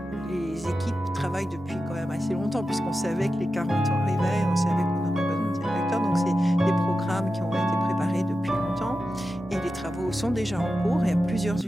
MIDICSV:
0, 0, Header, 1, 2, 480
1, 0, Start_track
1, 0, Key_signature, 3, "minor"
1, 0, Tempo, 1052632
1, 301, Time_signature, 3, 2, 24, 8
1, 771, Tempo, 1000000
1, 2211, Tempo, 950872
1, 4131, Tempo, 1056338
1, 5546, End_track
2, 0, Start_track
2, 0, Title_t, "Harp"
2, 0, Program_c, 0, 46
2, 0, Note_on_c, 0, 37, 39
2, 53, Note_on_c, 0, 56, 30
2, 57, Note_on_c, 0, 65, 30
2, 57, Note_on_c, 0, 68, 32
2, 289, Note_on_c, 0, 42, 43
2, 294, Note_on_c, 0, 83, 80
2, 300, Note_on_c, 0, 71, 55
2, 310, Note_on_c, 0, 78, 54
2, 317, Note_off_c, 0, 37, 0
2, 320, Note_off_c, 0, 56, 0
2, 321, Note_off_c, 0, 65, 0
2, 322, Note_off_c, 0, 68, 0
2, 534, Note_on_c, 0, 49, 35
2, 769, Note_on_c, 0, 57, 39
2, 772, Note_on_c, 0, 61, 40
2, 776, Note_on_c, 0, 66, 41
2, 1005, Note_off_c, 0, 57, 0
2, 1011, Note_on_c, 0, 57, 37
2, 1213, Note_off_c, 0, 83, 0
2, 1218, Note_on_c, 0, 83, 45
2, 1244, Note_off_c, 0, 57, 0
2, 1245, Note_off_c, 0, 78, 0
2, 1245, Note_on_c, 0, 81, 65
2, 1246, Note_off_c, 0, 61, 0
2, 1248, Note_off_c, 0, 66, 0
2, 1249, Note_on_c, 0, 57, 37
2, 1250, Note_on_c, 0, 61, 38
2, 1251, Note_on_c, 0, 78, 48
2, 1253, Note_on_c, 0, 69, 50
2, 1254, Note_on_c, 0, 66, 40
2, 1277, Note_off_c, 0, 83, 0
2, 1488, Note_off_c, 0, 49, 0
2, 1494, Note_on_c, 0, 49, 42
2, 1730, Note_on_c, 0, 80, 80
2, 1734, Note_on_c, 0, 44, 53
2, 1736, Note_on_c, 0, 68, 56
2, 1738, Note_on_c, 0, 77, 59
2, 1752, Note_off_c, 0, 81, 0
2, 1754, Note_off_c, 0, 57, 0
2, 1755, Note_off_c, 0, 69, 0
2, 1755, Note_off_c, 0, 78, 0
2, 1756, Note_off_c, 0, 49, 0
2, 1757, Note_off_c, 0, 42, 0
2, 1757, Note_off_c, 0, 66, 0
2, 1965, Note_on_c, 0, 53, 46
2, 1969, Note_off_c, 0, 80, 0
2, 1970, Note_off_c, 0, 71, 0
2, 1971, Note_on_c, 0, 83, 81
2, 1976, Note_on_c, 0, 71, 64
2, 1984, Note_on_c, 0, 80, 67
2, 2209, Note_off_c, 0, 61, 0
2, 2210, Note_on_c, 0, 56, 49
2, 2214, Note_on_c, 0, 61, 49
2, 2218, Note_on_c, 0, 65, 54
2, 2446, Note_off_c, 0, 56, 0
2, 2447, Note_on_c, 0, 85, 90
2, 2450, Note_on_c, 0, 56, 44
2, 2455, Note_on_c, 0, 73, 70
2, 2678, Note_off_c, 0, 61, 0
2, 2680, Note_on_c, 0, 61, 45
2, 2681, Note_off_c, 0, 83, 0
2, 2686, Note_off_c, 0, 71, 0
2, 2687, Note_off_c, 0, 56, 0
2, 2687, Note_on_c, 0, 83, 100
2, 2688, Note_off_c, 0, 80, 0
2, 2690, Note_off_c, 0, 65, 0
2, 2692, Note_on_c, 0, 56, 47
2, 2693, Note_on_c, 0, 71, 75
2, 2696, Note_on_c, 0, 65, 52
2, 2709, Note_on_c, 0, 80, 72
2, 2923, Note_off_c, 0, 53, 0
2, 2929, Note_on_c, 0, 53, 50
2, 3160, Note_off_c, 0, 85, 0
2, 3166, Note_on_c, 0, 85, 91
2, 3169, Note_off_c, 0, 73, 0
2, 3171, Note_on_c, 0, 45, 56
2, 3175, Note_on_c, 0, 73, 77
2, 3176, Note_on_c, 0, 81, 69
2, 3187, Note_off_c, 0, 44, 0
2, 3188, Note_off_c, 0, 68, 0
2, 3188, Note_off_c, 0, 77, 0
2, 3188, Note_off_c, 0, 83, 0
2, 3189, Note_off_c, 0, 53, 0
2, 3190, Note_off_c, 0, 71, 0
2, 3191, Note_off_c, 0, 56, 0
2, 3191, Note_off_c, 0, 80, 0
2, 3192, Note_off_c, 0, 65, 0
2, 3409, Note_on_c, 0, 57, 47
2, 3633, Note_off_c, 0, 85, 0
2, 3633, Note_on_c, 0, 54, 47
2, 3637, Note_off_c, 0, 61, 0
2, 3638, Note_off_c, 0, 81, 0
2, 3639, Note_off_c, 0, 73, 0
2, 3639, Note_on_c, 0, 85, 98
2, 3640, Note_on_c, 0, 61, 45
2, 3648, Note_on_c, 0, 66, 50
2, 3648, Note_on_c, 0, 73, 75
2, 3654, Note_on_c, 0, 81, 76
2, 3878, Note_off_c, 0, 54, 0
2, 3884, Note_on_c, 0, 54, 43
2, 4121, Note_on_c, 0, 35, 52
2, 4122, Note_on_c, 0, 86, 81
2, 4127, Note_on_c, 0, 74, 65
2, 4134, Note_on_c, 0, 83, 66
2, 4148, Note_off_c, 0, 85, 0
2, 4149, Note_off_c, 0, 61, 0
2, 4150, Note_off_c, 0, 73, 0
2, 4150, Note_off_c, 0, 81, 0
2, 4151, Note_off_c, 0, 45, 0
2, 4151, Note_off_c, 0, 57, 0
2, 4356, Note_off_c, 0, 66, 0
2, 4359, Note_on_c, 0, 59, 38
2, 4362, Note_on_c, 0, 66, 39
2, 4595, Note_on_c, 0, 37, 46
2, 4596, Note_on_c, 0, 78, 71
2, 4597, Note_off_c, 0, 66, 0
2, 4603, Note_on_c, 0, 66, 54
2, 4609, Note_on_c, 0, 73, 57
2, 4618, Note_off_c, 0, 86, 0
2, 4620, Note_off_c, 0, 35, 0
2, 4620, Note_off_c, 0, 74, 0
2, 4621, Note_off_c, 0, 59, 0
2, 4621, Note_off_c, 0, 83, 0
2, 4622, Note_off_c, 0, 54, 0
2, 4844, Note_on_c, 0, 44, 36
2, 5074, Note_on_c, 0, 53, 37
2, 5084, Note_on_c, 0, 56, 39
2, 5087, Note_on_c, 0, 77, 59
2, 5088, Note_off_c, 0, 73, 0
2, 5093, Note_on_c, 0, 61, 40
2, 5102, Note_on_c, 0, 65, 44
2, 5111, Note_on_c, 0, 73, 44
2, 5324, Note_off_c, 0, 53, 0
2, 5329, Note_on_c, 0, 53, 33
2, 5427, Note_off_c, 0, 78, 0
2, 5546, Note_off_c, 0, 37, 0
2, 5546, Note_off_c, 0, 44, 0
2, 5546, Note_off_c, 0, 53, 0
2, 5546, Note_off_c, 0, 56, 0
2, 5546, Note_off_c, 0, 61, 0
2, 5546, Note_off_c, 0, 65, 0
2, 5546, Note_off_c, 0, 66, 0
2, 5546, Note_off_c, 0, 73, 0
2, 5546, Note_off_c, 0, 77, 0
2, 5546, End_track
0, 0, End_of_file